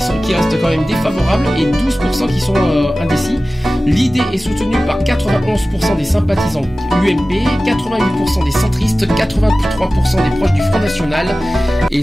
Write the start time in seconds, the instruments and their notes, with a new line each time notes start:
Already playing: fiddle F#5
0.09 upright bass A1, steel-string acoustic guitar A2, five-string banjo C#4, fiddle E5
0.23 five-string banjo A4, fiddle D5
0.37 steel-string acoustic guitar E3 A3 C#4 E4, mandolin A3 E4 C#5 A5, five-string banjo B4, fiddle C#5
0.51 five-string banjo A4, fiddle B4
0.64 upright bass E1, steel-string acoustic guitar E2, five-string banjo C#4, fiddle C#5
0.78 fiddle E4, five-string banjo E4
0.91 steel-string acoustic guitar E3 A3 C#4 E4, mandolin A3 E4 C#5 A5, five-string banjo A4, fiddle A4
1.05 five-string banjo C#4, steel-string acoustic guitar C#4 E4, fiddle C#5
1.18 upright bass B1, steel-string acoustic guitar B2, five-string banjo B3, fiddle D5
1.32 five-string banjo F#4, fiddle C#5
1.45 steel-string acoustic guitar F#3 B3 D4 F#4, mandolin B3 F#4 D5 F#5, five-string banjo B3, fiddle A4
1.59 steel-string acoustic guitar D4 F#4, fiddle B4, five-string banjo B4
1.73 upright bass F#1, steel-string acoustic guitar F#2, five-string banjo B3, fiddle D5
1.87 five-string banjo B4
2.00 steel-string acoustic guitar F#3 B3 D4 F#4, mandolin B3 F#4 D5 F#5, five-string banjo F#4
2.14 five-string banjo B3, steel-string acoustic guitar D4 F#4
2.27 upright bass B1, steel-string acoustic guitar B2, resonator guitar played with a steel bar A4
2.42 resonator guitar played with a steel bar B4
2.55 steel-string acoustic guitar F#3 B3 D4 F#4, mandolin B3 F#4 D5 F#5, five-string banjo B3 F#4, resonator guitar played with a steel bar D5
2.68 steel-string acoustic guitar D4 F#4
2.82 upright bass F#2, steel-string acoustic guitar F#2
2.96 resonator guitar played with a steel bar B4
3.09 steel-string acoustic guitar F#3 B3 D4 F#4, mandolin B3 F#4 D5 F#5, five-string banjo B3 F#4, resonator guitar played with a steel bar F#4
3.24 resonator guitar played with a steel bar F#4
3.37 upright bass B1, steel-string acoustic guitar B2
3.64 steel-string acoustic guitar F#3 B3 D4 F#4, mandolin B3 F#4 D5 F#5, five-string banjo B3 F#4
3.78 steel-string acoustic guitar D4 F#4
3.91 upright bass F#2, steel-string acoustic guitar B2
4.18 steel-string acoustic guitar A2, mandolin B3 F#4 D5 F#5, five-string banjo B3 F#4
4.45 upright bass G1, steel-string acoustic guitar G2, resonator guitar played with a steel bar A4
4.61 resonator guitar played with a steel bar B4
4.73 upright bass D2, steel-string acoustic guitar D3 G3 B3 G4, mandolin B3 G4 D5 G5, five-string banjo B3 G4, resonator guitar played with a steel bar D5
4.87 steel-string acoustic guitar B3 G4
5.00 upright bass C#2, steel-string acoustic guitar F#2
5.14 resonator guitar played with a steel bar B4
5.27 upright bass B1, steel-string acoustic guitar G2, mandolin B3 G4 D5 G5, five-string banjo B3 G4, resonator guitar played with a steel bar F#4
5.42 resonator guitar played with a steel bar A4
5.55 upright bass A1, steel-string acoustic guitar A2
5.81 steel-string acoustic guitar E3 A3 C#4 E4, mandolin A3 E4 C#5 A5, five-string banjo C#4 E4 A4
5.95 steel-string acoustic guitar C#4 E4
6.09 upright bass E2, steel-string acoustic guitar G2
6.36 steel-string acoustic guitar A2, mandolin A3 E4 C#5 A5, five-string banjo C#4 E4 A4
6.63 upright bass B1, steel-string acoustic guitar B2
6.78 resonator guitar played with a steel bar A5
6.90 steel-string acoustic guitar F#3 B3 D4 F#4, mandolin B3 F#4 D5 F#5, five-string banjo B3 F#4, resonator guitar played with a steel bar B5
7.04 steel-string acoustic guitar D4 F#4, resonator guitar played with a steel bar A5
7.18 upright bass F#1, steel-string acoustic guitar F#2, resonator guitar played with a steel bar B5
7.32 resonator guitar played with a steel bar A5
7.44 steel-string acoustic guitar F#3 B3 D4 F#4, mandolin B3 F#4 D5 F#5, five-string banjo B3 F#4, resonator guitar played with a steel bar B5
7.58 steel-string acoustic guitar D4 F#4, resonator guitar played with a steel bar A5
7.72 upright bass B1, steel-string acoustic guitar B2, resonator guitar played with a steel bar B5
7.86 resonator guitar played with a steel bar A5
7.99 upright bass D2, steel-string acoustic guitar F#3 B3 D4 F#4, mandolin B3 F#4 D5 F#5, five-string banjo B3 F#4, resonator guitar played with a steel bar B5
8.13 steel-string acoustic guitar D4 F#4, resonator guitar played with a steel bar A5
8.27 upright bass C#2, steel-string acoustic guitar C#3, resonator guitar played with a steel bar B5
8.41 resonator guitar played with a steel bar B5
8.54 upright bass B1, steel-string acoustic guitar B2, mandolin B3 F#4 D5 F#5, five-string banjo B3 F#4
8.81 upright bass A1, steel-string acoustic guitar A2
9.08 upright bass F#1, steel-string acoustic guitar E3 A3 C#4 E4, mandolin A3 E4 C#5 A5, five-string banjo C#4 E4 A4
9.22 steel-string acoustic guitar C#4 E4
9.35 upright bass G1, steel-string acoustic guitar G2
9.50 resonator guitar played with a steel bar B5
9.63 upright bass A1, steel-string acoustic guitar A2, mandolin A3 E4 C#5 A5, five-string banjo C#4 E4 A4
9.77 resonator guitar played with a steel bar B5
9.91 upright bass B1, steel-string acoustic guitar B2, resonator guitar played with a steel bar A5
10.05 resonator guitar played with a steel bar F#5
10.17 steel-string acoustic guitar F#3 B3 D4 F#4, mandolin B3 F#4 D5 F#5, five-string banjo B3 F#4, resonator guitar played with a steel bar A5
10.31 steel-string acoustic guitar D4 F#4, resonator guitar played with a steel bar F#5
10.44 upright bass F#2, steel-string acoustic guitar G2, resonator guitar played with a steel bar F5
10.59 resonator guitar played with a steel bar E5
10.72 steel-string acoustic guitar F#2, mandolin B3 F#4 D5 F#5, five-string banjo B3 F#4, resonator guitar played with a steel bar D5
10.87 resonator guitar played with a steel bar B4
10.99 steel-string acoustic guitar E2, upright bass E2, five-string banjo B3
11.13 five-string banjo E4, resonator guitar played with a steel bar B5
11.26 steel-string acoustic guitar E3 G3 B3 E4, mandolin B3 E4 B4 G5, five-string banjo B3
11.41 steel-string acoustic guitar B3 E4, five-string banjo E4, resonator guitar played with a steel bar A5
11.54 upright bass B1, steel-string acoustic guitar B2, five-string banjo G4, resonator guitar played with a steel bar E5
11.68 five-string banjo B4, resonator guitar played with a steel bar D5
11.81 steel-string acoustic guitar E3 G3 B3 E4, mandolin B3 E4 B4 G5, five-string banjo G4, resonator guitar played with a steel bar B4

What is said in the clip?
sont, qui restent quand même défavorables et 12% qui sont euh, indécis. L'idée est soutenue par 91% des sympathisants UMP, 88% des centristes, 83% des proches du Front National et